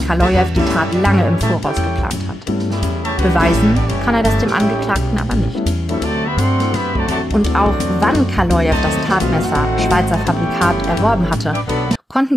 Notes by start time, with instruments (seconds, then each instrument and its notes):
Already playing: upright bass C#2, hollow-body jazz guitar A2
0.00 hollow-body jazz guitar G3 C#4 E4
0.20 trombone section C#3 E3 A3, trumpet section G4 C#5 E5 A5, kick, crash
0.33 upright bass E2, hollow-body jazz guitar A2 G3 C#4 E4, trumpet section D4 G4 B4 F#5, trombone section F#4
0.56 trombone section C#3 G3 A3 C#4 E4 G4, grand piano G3 A3 B3 C#4 E4, trumpet section C#4 G4 A4 E5, kick, crash
0.70 upright bass F#2, hollow-body jazz guitar A2 G3 C#4 E4, hi-hat pedal
0.92 trumpet section B3 E4 G4 D5, trombone section D4, ride
1.05 upright bass G2, hollow-body jazz guitar A2 G3 C#4 E4, trombone section E3 G3 C#4, trumpet section A3 E4 G4 C#5, ride
1.41 upright bass A2, hollow-body jazz guitar A2 G3 C#4 E4, trombone section C#3 E3 A3, trumpet section G4 C#5 E5 A5, hi-hat pedal, ride
1.62 trombone section C#4 E4 G4, trumpet section E4 A4 C#5 G5, muted upright bass stroke, ride
1.76 upright bass E2, hollow-body jazz guitar A2 G3 C#4 E4, ride
1.98 kick
2.11 upright bass F#2, hollow-body jazz guitar A2 G3 C#4 E4, hi-hat pedal, ride
2.34 muted upright bass stroke
2.46 upright bass G2, hollow-body jazz guitar A2 G3 C#4 E4, grand piano G3 A3 B3 C#4 E4, ride
2.59 snare
2.70 trombone section C#3 G3 A3 E4, snare
2.82 upright bass E2, hollow-body jazz guitar A2 G3 C#4 E4, hi-hat pedal, ride
3.04 trombone section C#3 E3 A3, trumpet section G4 C#5 E5 A5, ride
3.17 upright bass C#2, hollow-body jazz guitar A2 G3 C#4 E4, trumpet section D4 G4 B4 F#5, trombone section F#4, ride
3.39 trombone section C#3 G3 A3 C#4 E4, grand piano G3 A3 B3 C#4 E4, trumpet section C#4 G4 A4 E5, kick, crash
3.53 upright bass A1, hollow-body jazz guitar A2 G3 C#4 E4, hi-hat pedal
3.74 trumpet section B3 E4 G4 D5, trombone section D4, kick, ride
3.87 upright bass F#1, hollow-body jazz guitar A2 G3, trombone section E3 G3 C#4, trumpet section A3 E4 G4 C#5, ride
3.91 hollow-body jazz guitar C#4 E4
4.23 upright bass G1, hollow-body jazz guitar A2 G3 C#4 E4, trombone section C#3 E3 A3, trumpet section G4 C#5 E5 A5, hi-hat pedal, ride
4.45 trombone section C#4 E4 G4, trumpet section E4 A4 C#5 G5, muted upright bass stroke, snare
4.59 upright bass A1, hollow-body jazz guitar A2 G3 C#4 E4, trombone section C#3 G3 A3 E4, ride
4.94 upright bass B1, hollow-body jazz guitar A2 G3 C#4 E4, trombone section C#3 G3 A3 G4, hi-hat pedal, ride
5.18 ride
5.31 upright bass A1, hollow-body jazz guitar A2 G3 C#4 E4, ride
5.53 grand piano G3 A3 B3 C#4 E4, muted upright bass stroke
5.66 upright bass E2, hollow-body jazz guitar A2 G3 C#4 E4, hi-hat pedal, ride
5.88 grand piano F#3 A3 C4 D4 E4, trombone section G3 C#4 E4, trumpet section C#4 G4 A4 E5, ride
6.01 upright bass D2, trombone section C3 F#3 A3, hollow-body jazz guitar D3 A3 C4 F#4, trumpet section F#4 C5 D5 A5, ride
6.25 trombone section B3, trumpet section G4 C5 E5 B5
6.37 upright bass G2, hollow-body jazz guitar D3 A3 C4 F#4, trombone section F#3 A3 C4, trumpet section A4 D5 F#5 C6, hi-hat pedal, ride
6.60 grand piano F#3 A3 C4 D4 E4, snare, ride
6.73 upright bass F#2, hollow-body jazz guitar D3 A3 C4 F#4, trombone section B3, trumpet section G4 C5 E5 B5, snare, ride
6.95 trombone section C3 D3 F#3 A3 C4 F#4, trumpet section F#4 C5 D5 A5, kick
7.08 upright bass E2, trombone section C3 F#3 A3, hollow-body jazz guitar D3 A3 C4 F#4, trumpet section F#4 C5 D5 A5, hi-hat pedal, ride
7.30 trombone section F#3 A3 D4, trumpet section C4 F#4 A4 D5, kick, ride
7.43 upright bass D2, hollow-body jazz guitar D3 A3 C4 F#4, grand piano F#3 A3 C4 D4 E4, ride
7.66 kick
7.79 upright bass E2, hollow-body jazz guitar D3 A3 C4 F#4, hi-hat pedal, ride
8.01 trombone section D3 A3 C4 F#4, grand piano F#3 A3 C4 D4 E4, ride
8.14 upright bass F#2, hollow-body jazz guitar D3 A3 C4 F#4, snare, ride
8.37 kick
8.48 upright bass D2, hollow-body jazz guitar D3 A3 C4 F#4, grand piano F#3 A3 C4 D4 E4, hi-hat pedal, ride
8.71 trombone section C3 F#3 A3, trumpet section F#4 C5 D#5 A5, kick, crash
8.84 upright bass D#2, hollow-body jazz guitar D#3 A3 C4 F#4, trombone section D#3 A3 C4 F#4
8.97 snare
9.06 trombone section A3 C4 F#4, trumpet section D#4 A4 C5 F#5, snare
9.17 upright bass B1, hollow-body jazz guitar D#3 A3 C4 F#4, grand piano F3 A3 C4, trumpet section D4 G#4 B4 F5, trombone section F4, hi-hat pedal, ride
9.21 grand piano D#4 F#4
9.32 upright bass A1
9.39 trombone section A3 C4 F#4, trumpet section D#4 A4 C5 F#5, snare
9.43 upright bass F#1
9.55 upright bass A1, hollow-body jazz guitar D#3 A3 C4 F#4, ride
9.77 trombone section D#3 A3 C4 F#4, grand piano F3 A3 C4 D#4 F#4
9.90 upright bass G#1, hollow-body jazz guitar D#3 A3 C4 F#4, hi-hat pedal, ride
10.10 trombone section C3 F#3 A3, trumpet section F#4 C5 D#5 A5, ride
10.24 upright bass A1, hollow-body jazz guitar A2 G3 C#4, grand piano E3 A3 B3 C#4 G4, trombone section C#4 E4 G4, trumpet section E4 A4 C#5 G5, ride
10.28 hollow-body jazz guitar E4
10.49 muted upright bass stroke
10.61 upright bass F#1, hollow-body jazz guitar A2 G3 C#4 E4, hi-hat pedal, ride
10.84 trombone section E3 A3 C#4 G4, ride
10.97 upright bass G1, hollow-body jazz guitar A2 G3 C#4 E4, ride
11.20 trombone section E3 A3 C#4 E4
11.32 upright bass A1, hollow-body jazz guitar A2 G3 C#4 E4, hi-hat pedal, ride
11.53 trombone section D4, trumpet section B4 E5 G5 D6, ride
11.66 upright bass B1, hollow-body jazz guitar B2 A3 D4 F#4, trombone section D3 F#3 B3 D4 A4, trumpet section A4 D5 F#5 B5, ride
11.88 trombone section D3 F#3 A3, trumpet section F#4 D5, snare, ride
11.92 trumpet section A5